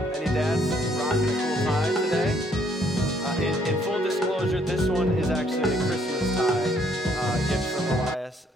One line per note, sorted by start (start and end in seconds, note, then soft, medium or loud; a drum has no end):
0.00 0.23 C#3 medium
0.00 0.23 G#3 medium
0.00 0.28 D#4 medium
0.00 2.48 D#4 medium
0.00 0.23 F#4 medium
0.00 0.26 F#4 medium
0.00 0.28 B4 medium
0.00 0.12 C#5 medium
0.00 0.28 C#5 loud
0.14 open hi-hat soft
0.14 darbuka tek soft
0.14 shaker medium
0.25 0.51 G#1 loud
0.25 2.50 G#3 medium
0.25 0.66 B3 medium
0.25 2.50 B3 medium
0.25 0.41 F#4 medium
0.25 0.67 F#4 medium
0.25 0.67 A#4 medium
0.25 1.41 D#5 loud
0.25 2.50 A#5 medium
0.25 kick loud
0.25 open hi-hat soft
0.25 shaker medium
0.42 0.97 G#4 medium
0.42 open hi-hat soft
0.42 shaker soft
0.54 0.68 F#1 medium
0.54 darbuka dum medium
0.70 0.81 G#1 medium
0.70 1.07 B3 medium
0.70 1.08 F#4 medium
0.70 1.08 B4 loud
0.70 kick loud
0.70 open hi-hat soft
0.70 shaker medium
0.82 mid tom medium
0.82 open hi-hat medium
0.82 shaker soft
0.99 1.10 A#4 medium
0.99 open hi-hat soft
0.99 darbuka ka soft
0.99 shaker soft
1.10 1.25 G#1 loud
1.10 1.35 B3 medium
1.10 1.26 F#4 medium
1.10 1.36 F#4 medium
1.10 1.36 A#4 medium
1.10 cross-stick medium
1.27 open hi-hat soft
1.27 darbuka ka medium
1.27 darbuka tek medium
1.27 shaker medium
1.39 1.69 C#5 loud
1.39 open hi-hat medium
1.39 shaker medium
1.56 1.66 G#4 medium
1.56 mid tom medium
1.56 open hi-hat soft
1.56 shaker soft
1.67 1.81 G#1 medium
1.67 1.83 A#4 medium
1.67 2.26 B4 loud
1.67 darbuka ka medium
1.84 2.11 F#4 loud
1.84 open hi-hat soft
1.84 shaker medium
1.96 cross-stick medium
1.96 open hi-hat medium
1.96 shaker medium
2.12 2.23 G#4 loud
2.12 open hi-hat soft
2.12 darbuka dum loud
2.12 shaker soft
2.24 2.38 D#2 medium
2.24 2.52 C#5 loud
2.24 kick medium
2.24 mid tom medium
2.24 darbuka tek soft
2.41 open hi-hat soft
2.41 shaker medium
2.52 4.76 F#3 medium
2.52 2.93 A#3 medium
2.52 4.76 C#4 medium
2.52 2.93 D#4 medium
2.52 4.76 G#4 medium
2.52 2.94 G#4 medium
2.52 4.76 A#4 medium
2.52 4.18 D#5 loud
2.52 kick loud
2.52 open hi-hat medium
2.52 shaker medium
2.69 open hi-hat soft
2.69 shaker soft
2.81 2.95 F#1 medium
2.81 darbuka dum medium
2.96 3.07 F#1 medium
2.96 3.34 A#3 medium
2.96 3.34 D#4 medium
2.96 3.35 A#4 loud
2.96 kick loud
2.96 mid tom medium
2.96 open hi-hat soft
2.96 shaker medium
3.09 open hi-hat medium
3.09 shaker medium
3.25 open hi-hat soft
3.25 darbuka ka medium
3.25 darbuka dum medium
3.25 shaker soft
3.36 3.51 F#1 loud
3.36 3.62 A#3 medium
3.36 3.62 D#4 medium
3.36 3.63 G#4 medium
3.36 darbuka tek medium
3.53 open hi-hat soft
3.53 darbuka ka medium
3.53 darbuka tek medium
3.53 shaker medium
3.65 3.93 A#4 medium
3.65 mid tom medium
3.65 open hi-hat medium
3.65 shaker medium
3.82 open hi-hat soft
3.82 darbuka tek soft
3.82 shaker soft
3.94 4.09 F#4 medium
4.10 4.21 G#4 medium
4.10 open hi-hat soft
4.10 darbuka tek soft
4.10 shaker medium
4.22 4.38 A#4 medium
4.22 cross-stick medium
4.22 open hi-hat medium
4.22 shaker medium
4.39 4.65 F#4 medium
4.39 mid tom medium
4.39 open hi-hat soft
4.39 shaker soft
4.50 4.64 F#1 medium
4.50 kick medium
4.67 4.77 D#2 medium
4.67 4.77 G#4 medium
4.67 open hi-hat soft
4.67 darbuka tek soft
4.67 shaker medium
4.78 5.03 B1 loud
4.78 7.03 B3 medium
4.78 5.19 C#4 medium
4.78 8.15 D#4 medium
4.78 5.20 D#4 medium
4.78 4.93 F#4 medium
4.78 5.20 A#4 medium
4.78 kick loud
4.78 open hi-hat medium
4.78 shaker medium
4.95 5.50 A#4 medium
4.95 open hi-hat soft
4.95 shaker soft
5.07 5.21 F#1 medium
5.07 mid tom medium
5.07 darbuka dum medium
5.22 5.33 B1 medium
5.22 5.61 B3 loud
5.22 5.60 C#4 medium
5.22 5.61 D#4 medium
5.22 kick loud
5.22 open hi-hat soft
5.22 shaker medium
5.35 open hi-hat medium
5.35 shaker soft
5.51 5.62 B4 medium
5.51 open hi-hat soft
5.51 darbuka ka medium
5.51 shaker soft
5.63 5.78 B1 loud
5.63 5.88 C#4 medium
5.63 5.88 D#4 medium
5.63 5.79 F#4 medium
5.63 5.89 A#4 medium
5.63 5.93 B4 loud
5.63 cross-stick medium
5.80 mid tom medium
5.80 open hi-hat soft
5.80 darbuka ka medium
5.80 darbuka tek medium
5.80 shaker medium
5.92 6.78 A#4 loud
5.92 open hi-hat medium
5.92 shaker medium
6.08 6.19 A#4 medium
6.08 open hi-hat soft
6.08 shaker soft
6.20 6.34 B1 medium
6.20 6.36 B4 medium
6.20 darbuka ka medium
6.37 6.63 F#4 loud
6.37 open hi-hat soft
6.37 shaker medium
6.49 cross-stick medium
6.49 mid tom medium
6.49 open hi-hat medium
6.49 shaker medium
6.65 6.76 A#4 loud
6.65 open hi-hat soft
6.65 darbuka dum medium
6.65 shaker soft
6.77 6.91 F#1 medium
6.77 8.15 G#4 loud
6.77 kick medium
6.77 darbuka tek soft
6.93 open hi-hat soft
6.93 shaker medium
7.04 8.15 C#3 medium
7.04 8.15 G#3 medium
7.04 7.45 D#4 medium
7.04 8.15 F#4 medium
7.04 7.46 F#4 medium
7.04 7.46 B4 medium
7.04 kick loud
7.04 open hi-hat medium
7.04 shaker medium
7.22 mid tom medium
7.22 open hi-hat soft
7.22 shaker soft
7.33 7.47 C#2 medium
7.33 darbuka dum medium
7.49 7.60 C#2 medium
7.49 7.87 D#4 medium
7.49 7.87 F#4 medium
7.49 7.88 C#5 loud
7.49 kick loud
7.49 open hi-hat soft
7.49 shaker medium
7.62 open hi-hat medium
7.62 shaker soft
7.78 open hi-hat soft
7.78 darbuka ka medium
7.78 darbuka dum medium
7.78 shaker soft
7.89 8.04 C#2 loud
7.89 8.14 D#4 medium
7.89 8.15 F#4 medium
7.89 8.15 B4 medium
7.89 mid tom medium
7.89 darbuka tek medium
8.06 open hi-hat soft
8.06 darbuka ka medium
8.06 darbuka tek medium
8.06 shaker medium